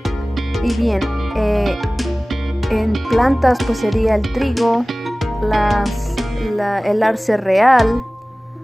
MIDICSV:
0, 0, Header, 1, 6, 480
1, 0, Start_track
1, 0, Tempo, 645161
1, 39, Time_signature, 4, 2, 24, 8
1, 5952, End_track
2, 0, Start_track
2, 0, Title_t, "Clean electric guitar"
2, 0, Program_c, 0, 27
2, 276, Note_on_c, 0, 61, 83
2, 282, Note_on_c, 0, 65, 85
2, 287, Note_on_c, 0, 70, 94
2, 413, Note_off_c, 0, 61, 0
2, 416, Note_off_c, 0, 65, 0
2, 419, Note_off_c, 0, 70, 0
2, 756, Note_on_c, 0, 61, 88
2, 762, Note_on_c, 0, 65, 87
2, 767, Note_on_c, 0, 70, 95
2, 874, Note_off_c, 0, 70, 0
2, 881, Note_off_c, 0, 65, 0
2, 883, Note_on_c, 0, 70, 60
2, 886, Note_off_c, 0, 61, 0
2, 890, Note_on_c, 0, 65, 49
2, 895, Note_on_c, 0, 61, 50
2, 979, Note_off_c, 0, 70, 0
2, 983, Note_off_c, 0, 65, 0
2, 985, Note_off_c, 0, 61, 0
2, 1236, Note_on_c, 0, 61, 89
2, 1242, Note_on_c, 0, 65, 88
2, 1247, Note_on_c, 0, 70, 92
2, 1354, Note_off_c, 0, 70, 0
2, 1362, Note_off_c, 0, 65, 0
2, 1373, Note_off_c, 0, 61, 0
2, 1715, Note_on_c, 0, 61, 89
2, 1721, Note_on_c, 0, 65, 87
2, 1726, Note_on_c, 0, 70, 97
2, 1853, Note_off_c, 0, 61, 0
2, 1856, Note_off_c, 0, 65, 0
2, 1859, Note_off_c, 0, 70, 0
2, 2195, Note_on_c, 0, 61, 90
2, 2201, Note_on_c, 0, 66, 88
2, 2206, Note_on_c, 0, 70, 91
2, 2333, Note_off_c, 0, 61, 0
2, 2336, Note_off_c, 0, 66, 0
2, 2338, Note_off_c, 0, 70, 0
2, 2675, Note_on_c, 0, 61, 77
2, 2681, Note_on_c, 0, 66, 84
2, 2687, Note_on_c, 0, 70, 88
2, 2794, Note_off_c, 0, 70, 0
2, 2800, Note_off_c, 0, 66, 0
2, 2803, Note_on_c, 0, 70, 56
2, 2806, Note_off_c, 0, 61, 0
2, 2809, Note_on_c, 0, 66, 55
2, 2815, Note_on_c, 0, 61, 47
2, 2900, Note_off_c, 0, 70, 0
2, 2903, Note_off_c, 0, 66, 0
2, 2905, Note_off_c, 0, 61, 0
2, 3156, Note_on_c, 0, 61, 80
2, 3163, Note_on_c, 0, 66, 90
2, 3168, Note_on_c, 0, 70, 92
2, 3293, Note_off_c, 0, 61, 0
2, 3297, Note_off_c, 0, 66, 0
2, 3299, Note_off_c, 0, 70, 0
2, 3636, Note_on_c, 0, 61, 86
2, 3643, Note_on_c, 0, 66, 88
2, 3648, Note_on_c, 0, 70, 88
2, 3774, Note_off_c, 0, 61, 0
2, 3777, Note_off_c, 0, 66, 0
2, 3779, Note_off_c, 0, 70, 0
2, 4116, Note_on_c, 0, 63, 78
2, 4122, Note_on_c, 0, 68, 88
2, 4127, Note_on_c, 0, 70, 88
2, 4253, Note_off_c, 0, 63, 0
2, 4256, Note_off_c, 0, 68, 0
2, 4259, Note_off_c, 0, 70, 0
2, 4595, Note_on_c, 0, 63, 88
2, 4601, Note_on_c, 0, 68, 92
2, 4606, Note_on_c, 0, 70, 96
2, 4715, Note_off_c, 0, 70, 0
2, 4721, Note_off_c, 0, 68, 0
2, 4724, Note_on_c, 0, 70, 52
2, 4726, Note_off_c, 0, 63, 0
2, 4730, Note_on_c, 0, 68, 55
2, 4735, Note_on_c, 0, 63, 53
2, 4820, Note_off_c, 0, 70, 0
2, 4823, Note_off_c, 0, 68, 0
2, 4826, Note_off_c, 0, 63, 0
2, 5952, End_track
3, 0, Start_track
3, 0, Title_t, "Synth pluck"
3, 0, Program_c, 1, 84
3, 37, Note_on_c, 1, 61, 97
3, 38, Note_on_c, 1, 65, 91
3, 40, Note_on_c, 1, 68, 89
3, 42, Note_on_c, 1, 70, 107
3, 375, Note_off_c, 1, 61, 0
3, 375, Note_off_c, 1, 65, 0
3, 376, Note_off_c, 1, 68, 0
3, 377, Note_off_c, 1, 70, 0
3, 405, Note_on_c, 1, 61, 82
3, 407, Note_on_c, 1, 65, 76
3, 408, Note_on_c, 1, 68, 72
3, 410, Note_on_c, 1, 70, 88
3, 731, Note_off_c, 1, 61, 0
3, 732, Note_off_c, 1, 65, 0
3, 733, Note_off_c, 1, 68, 0
3, 734, Note_off_c, 1, 70, 0
3, 757, Note_on_c, 1, 61, 79
3, 758, Note_on_c, 1, 65, 69
3, 759, Note_on_c, 1, 68, 73
3, 761, Note_on_c, 1, 70, 90
3, 980, Note_off_c, 1, 61, 0
3, 980, Note_off_c, 1, 65, 0
3, 981, Note_off_c, 1, 68, 0
3, 982, Note_off_c, 1, 70, 0
3, 1956, Note_on_c, 1, 61, 97
3, 1958, Note_on_c, 1, 63, 89
3, 1960, Note_on_c, 1, 66, 86
3, 1961, Note_on_c, 1, 70, 110
3, 2294, Note_off_c, 1, 61, 0
3, 2295, Note_off_c, 1, 63, 0
3, 2296, Note_off_c, 1, 66, 0
3, 2297, Note_off_c, 1, 70, 0
3, 2325, Note_on_c, 1, 61, 82
3, 2326, Note_on_c, 1, 63, 77
3, 2328, Note_on_c, 1, 66, 72
3, 2329, Note_on_c, 1, 70, 88
3, 2651, Note_off_c, 1, 61, 0
3, 2652, Note_off_c, 1, 63, 0
3, 2653, Note_off_c, 1, 66, 0
3, 2653, Note_off_c, 1, 70, 0
3, 2678, Note_on_c, 1, 61, 79
3, 2680, Note_on_c, 1, 63, 74
3, 2682, Note_on_c, 1, 66, 71
3, 2683, Note_on_c, 1, 70, 84
3, 2901, Note_off_c, 1, 61, 0
3, 2901, Note_off_c, 1, 63, 0
3, 2902, Note_off_c, 1, 66, 0
3, 2903, Note_off_c, 1, 70, 0
3, 3877, Note_on_c, 1, 58, 97
3, 3878, Note_on_c, 1, 63, 90
3, 3880, Note_on_c, 1, 68, 93
3, 3881, Note_on_c, 1, 70, 108
3, 4214, Note_off_c, 1, 58, 0
3, 4215, Note_off_c, 1, 63, 0
3, 4216, Note_off_c, 1, 68, 0
3, 4217, Note_off_c, 1, 70, 0
3, 4245, Note_on_c, 1, 58, 83
3, 4246, Note_on_c, 1, 63, 70
3, 4247, Note_on_c, 1, 68, 74
3, 4249, Note_on_c, 1, 70, 91
3, 4571, Note_off_c, 1, 58, 0
3, 4572, Note_off_c, 1, 63, 0
3, 4572, Note_off_c, 1, 68, 0
3, 4573, Note_off_c, 1, 70, 0
3, 4597, Note_on_c, 1, 58, 78
3, 4599, Note_on_c, 1, 63, 69
3, 4600, Note_on_c, 1, 68, 70
3, 4601, Note_on_c, 1, 70, 86
3, 4820, Note_off_c, 1, 58, 0
3, 4821, Note_off_c, 1, 63, 0
3, 4821, Note_off_c, 1, 68, 0
3, 4822, Note_off_c, 1, 70, 0
3, 5798, Note_on_c, 1, 61, 95
3, 5799, Note_on_c, 1, 65, 89
3, 5801, Note_on_c, 1, 68, 87
3, 5802, Note_on_c, 1, 70, 109
3, 5952, Note_off_c, 1, 61, 0
3, 5952, Note_off_c, 1, 65, 0
3, 5952, Note_off_c, 1, 68, 0
3, 5952, Note_off_c, 1, 70, 0
3, 5952, End_track
4, 0, Start_track
4, 0, Title_t, "Analog synth bass"
4, 0, Program_c, 2, 38
4, 39, Note_on_c, 2, 37, 103
4, 729, Note_off_c, 2, 37, 0
4, 758, Note_on_c, 2, 36, 102
4, 950, Note_off_c, 2, 36, 0
4, 998, Note_on_c, 2, 34, 87
4, 1292, Note_off_c, 2, 34, 0
4, 1364, Note_on_c, 2, 37, 87
4, 1647, Note_off_c, 2, 37, 0
4, 1719, Note_on_c, 2, 37, 96
4, 1959, Note_on_c, 2, 39, 101
4, 1970, Note_off_c, 2, 37, 0
4, 2252, Note_off_c, 2, 39, 0
4, 2325, Note_on_c, 2, 39, 102
4, 2607, Note_off_c, 2, 39, 0
4, 2919, Note_on_c, 2, 37, 95
4, 3212, Note_off_c, 2, 37, 0
4, 3286, Note_on_c, 2, 39, 81
4, 3376, Note_off_c, 2, 39, 0
4, 3879, Note_on_c, 2, 32, 99
4, 4569, Note_off_c, 2, 32, 0
4, 4599, Note_on_c, 2, 30, 100
4, 4790, Note_off_c, 2, 30, 0
4, 5799, Note_on_c, 2, 34, 98
4, 5952, Note_off_c, 2, 34, 0
4, 5952, End_track
5, 0, Start_track
5, 0, Title_t, "Muted clean electric guitar strokes"
5, 1363, Note_on_c, 9, 29, 51
5, 1437, Note_off_c, 9, 29, 0
5, 3524, Note_on_c, 9, 29, 43
5, 3599, Note_off_c, 9, 29, 0
5, 5952, End_track
6, 0, Start_track
6, 0, Title_t, "Drums"
6, 39, Note_on_c, 9, 36, 105
6, 113, Note_off_c, 9, 36, 0
6, 405, Note_on_c, 9, 36, 82
6, 480, Note_off_c, 9, 36, 0
6, 519, Note_on_c, 9, 38, 66
6, 593, Note_off_c, 9, 38, 0
6, 1364, Note_on_c, 9, 36, 93
6, 1364, Note_on_c, 9, 37, 97
6, 1439, Note_off_c, 9, 36, 0
6, 1439, Note_off_c, 9, 37, 0
6, 1480, Note_on_c, 9, 38, 113
6, 1485, Note_on_c, 9, 37, 89
6, 1554, Note_off_c, 9, 38, 0
6, 1560, Note_off_c, 9, 37, 0
6, 1959, Note_on_c, 9, 36, 106
6, 2033, Note_off_c, 9, 36, 0
6, 2325, Note_on_c, 9, 36, 82
6, 2399, Note_off_c, 9, 36, 0
6, 2679, Note_on_c, 9, 36, 89
6, 2680, Note_on_c, 9, 38, 110
6, 2685, Note_on_c, 9, 37, 91
6, 2753, Note_off_c, 9, 36, 0
6, 2754, Note_off_c, 9, 38, 0
6, 2759, Note_off_c, 9, 37, 0
6, 2919, Note_on_c, 9, 36, 89
6, 2993, Note_off_c, 9, 36, 0
6, 3158, Note_on_c, 9, 36, 90
6, 3232, Note_off_c, 9, 36, 0
6, 3284, Note_on_c, 9, 37, 98
6, 3358, Note_off_c, 9, 37, 0
6, 3399, Note_on_c, 9, 38, 110
6, 3404, Note_on_c, 9, 37, 85
6, 3473, Note_off_c, 9, 38, 0
6, 3479, Note_off_c, 9, 37, 0
6, 3879, Note_on_c, 9, 36, 108
6, 3953, Note_off_c, 9, 36, 0
6, 4245, Note_on_c, 9, 36, 80
6, 4319, Note_off_c, 9, 36, 0
6, 4358, Note_on_c, 9, 38, 63
6, 4433, Note_off_c, 9, 38, 0
6, 4600, Note_on_c, 9, 38, 113
6, 4605, Note_on_c, 9, 37, 90
6, 4674, Note_off_c, 9, 38, 0
6, 4680, Note_off_c, 9, 37, 0
6, 5799, Note_on_c, 9, 36, 107
6, 5799, Note_on_c, 9, 42, 70
6, 5873, Note_off_c, 9, 36, 0
6, 5873, Note_off_c, 9, 42, 0
6, 5952, End_track
0, 0, End_of_file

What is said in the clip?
Y bien, eh, en plantas pues sería el trigo, el arce real,